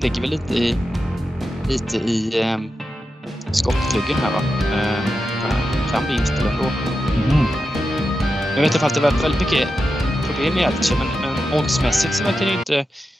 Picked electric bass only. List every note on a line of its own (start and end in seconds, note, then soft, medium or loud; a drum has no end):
0.03 0.22 F1 medium
0.27 0.46 F1 medium
0.50 0.69 F1 medium
0.73 0.91 F1 medium
0.95 1.14 F1 medium
1.20 1.38 F1 medium
1.42 1.60 F1 medium
1.64 1.83 F1 medium
3.70 3.91 C2 medium
3.92 muted picked electric bass stroke soft
4.14 4.36 D#2 medium
4.38 4.59 C2 medium
4.60 5.02 G2 medium
5.05 5.47 A#2 medium
5.51 5.72 C2 medium
5.73 5.94 D#2 medium
6.18 6.39 D2 medium
6.41 6.62 C2 medium
6.64 6.84 C2 loud
6.84 7.06 C2 medium
7.08 7.29 D#2 medium
7.30 7.51 C2 medium
7.53 muted picked electric bass stroke soft
7.75 7.96 D#2 medium
7.98 8.19 C2 medium
8.21 8.63 G2 medium
8.65 9.07 A#2 medium
9.10 9.31 C2 medium
9.34 9.54 D#2 medium
9.79 9.99 D2 medium
10.00 10.21 C2 medium
10.23 10.44 C2 medium
10.46 10.67 C2 medium
10.68 10.89 D#2 medium
10.92 11.12 C2 medium
11.14 muted picked electric bass stroke soft
11.36 11.57 D#2 medium
11.59 11.79 C2 medium
11.81 12.23 G2 medium
12.26 12.64 A#2 loud